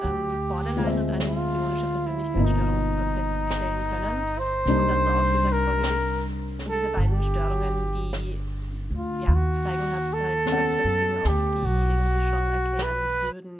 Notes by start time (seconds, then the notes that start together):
Already playing: G4
0.04 D2, brush sweep
0.76 F3 G#3
0.83 C4 E5
1.20 brush sweep, snare, hi-hat pedal
1.29 F4
2.06 E4
2.34 G1 B2 F3 A#3, brush sweep
2.39 D#4
2.45 D#4
3.51 brush sweep, snare, hi-hat pedal
4.38 C5
4.66 C2 G3 A#3 D4 D#4, brush sweep, snare
5.52 A#4
5.83 brush sweep, snare, hi-hat pedal
6.59 snare
6.69 A4
6.97 G1, brush sweep
7.08 G4
8.13 brush sweep, snare, hi-hat pedal
8.91 D2
8.97 F4
9.28 D#2, brush sweep
9.35 F#4
10.13 A4
10.46 B3, brush sweep, snare, hi-hat pedal
10.50 C#4 F#5
10.84 F#2
11.25 D2 G4, snare
11.62 B1 F#4, brush sweep
12.79 B4, brush sweep, snare, hi-hat pedal